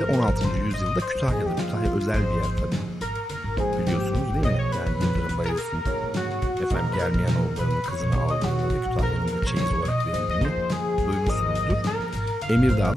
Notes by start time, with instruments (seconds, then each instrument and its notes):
Already playing: tine electric piano F3 A#3 D#4 G#4 C5, analog synth lead A#4
0.13 hi-hat pedal, ride
0.28 upright bass G#1, kick, ride
0.41 analog synth lead C5, snare, hi-hat pedal, ride, muted conga, high conga, low conga
0.57 kick
0.71 upright bass G#1, analog synth lead D#5, hi-hat pedal, ride
0.86 ride
1.00 analog synth lead C5, hi-hat pedal, ride, muted conga
1.15 upright bass D#2
1.28 tine electric piano F3 A#3 D#4 G#4 D#5, analog synth lead G#4, kick, hi-hat pedal, ride, muted conga, high conga
1.45 upright bass F2, analog synth lead G4
1.56 analog synth lead F4, snare, hi-hat pedal, ride, high conga
1.85 upright bass D#2, kick, hi-hat pedal, ride
2.01 muted upright bass stroke, ride
2.14 upright bass G#1, tine electric piano F3 A#3 D#4 G#4 D#5, analog synth lead C5, kick, hi-hat pedal, ride
2.43 hi-hat pedal, ride
2.58 upright bass G#2, kick, ride
2.72 snare, hi-hat pedal, ride, muted conga, high conga
2.87 muted upright bass stroke
3.01 upright bass G#1, analog synth lead A#4, hi-hat pedal, ride
3.15 ride
3.29 analog synth lead A#4, muted upright bass stroke, hi-hat pedal, ride, muted conga, high conga
3.44 upright bass G#1
3.56 tine electric piano F3 G#3 A#3 D#4 C5, analog synth lead G#4, kick, hi-hat pedal, ride, muted conga
3.73 ride
3.86 upright bass G#1, analog synth lead G4, snare, hi-hat pedal, ride, high conga
4.15 kick, snare, hi-hat pedal, ride
4.30 upright bass G1
4.42 upright bass B1, tine electric piano F3 A#3 D#4 G#4 C#5, analog synth lead D#5, kick, hi-hat pedal, ride
4.59 analog synth lead C#5
4.72 analog synth lead B4, hi-hat pedal, ride
4.86 upright bass B1, kick, ride
5.00 analog synth lead B4, snare, hi-hat pedal, ride, muted conga, high conga, low conga
5.15 kick, snare
5.29 upright bass B1, hi-hat pedal, ride
5.44 analog synth lead A#4, ride
5.49 analog synth lead G#4
5.57 analog synth lead A#4, hi-hat pedal, ride, muted conga
5.73 upright bass F#2
5.86 tine electric piano F#3 A#3 D#4 G#4 C#5, kick, hi-hat pedal, ride, muted conga, high conga
6.02 upright bass G#2
6.14 analog synth lead F#4, snare, hi-hat pedal, ride, high conga
6.30 snare
6.42 upright bass F#2, kick, snare, hi-hat pedal, ride
6.57 muted upright bass stroke, ride
6.70 upright bass B1, tine electric piano F3 A#3 D#4 G#4 D#5, kick, hi-hat pedal, ride
6.75 analog synth lead A#4
6.93 analog synth lead B4
6.99 analog synth lead A#4, hi-hat pedal, ride
7.14 upright bass B2, kick, ride
7.27 snare, hi-hat pedal, ride, muted conga, high conga
7.44 muted upright bass stroke
7.56 upright bass B1, analog synth lead B4, hi-hat pedal, ride
7.70 ride
7.84 muted upright bass stroke, hi-hat pedal, ride, muted conga, high conga
7.88 analog synth lead C#5
8.01 upright bass B1
8.12 tine electric piano F#3 A#3 D#4 G#4 C#5, kick, hi-hat pedal, ride
8.28 analog synth lead D#5, ride
8.41 upright bass B1, analog synth lead F#4, snare, hi-hat pedal, ride, high conga
8.57 snare
8.70 kick, hi-hat pedal, ride
8.86 upright bass A#1
8.99 upright bass B1, tine electric piano F3 A#3 D#4 G#4 A#4, analog synth lead A#4, kick, hi-hat pedal, ride
9.27 hi-hat pedal, ride
9.32 analog synth lead A#4
9.42 upright bass B1, kick, ride
9.47 analog synth lead C#5
9.56 snare, hi-hat pedal, ride, muted conga, high conga, low conga
9.71 kick, snare
9.85 upright bass B1, analog synth lead D#5, hi-hat pedal, ride
10.00 ride
10.13 upright bass G#1, tine electric piano F3 A#3 D#4 G#4 C5, hi-hat pedal, ride
10.28 upright bass D#2, analog synth lead D#5
10.41 tine electric piano F3 A#3 D#4 G#4 D#5, analog synth lead C5, kick, hi-hat pedal, ride, muted conga, high conga
10.56 upright bass F2
10.69 analog synth lead G#4, snare, hi-hat pedal, ride, high conga
10.98 upright bass D#2, kick, snare, hi-hat pedal, ride
11.12 muted upright bass stroke, ride
11.26 upright bass G#1, tine electric piano F3 A#3 D#4 G#4 A#4, analog synth lead D#5, kick, hi-hat pedal, ride
11.55 hi-hat pedal, ride
11.70 upright bass G#2, kick, ride
11.84 analog synth lead A#4, snare, hi-hat pedal, ride, muted conga, high conga
11.99 muted upright bass stroke, snare
12.12 upright bass G#1, hi-hat pedal, ride
12.27 ride
12.41 analog synth lead F5, muted upright bass stroke, hi-hat pedal, ride, muted conga, high conga
12.56 upright bass G#1
12.69 tine electric piano F3 G#3 A#3 D#4 C5, kick, hi-hat pedal, ride
12.85 ride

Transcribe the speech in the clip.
de 16. yüzyılda Kütahya'dır. Kütahya özel bir yer tabi. Biliyorsunuz değil mi? Yani Yıldırım Bayezid'in efendim Germiyanoğullarının kızını aldığını ve Kütahya'nın da çeyiz olarak verildiğini duymuşsunuzdur. Emirdağ'a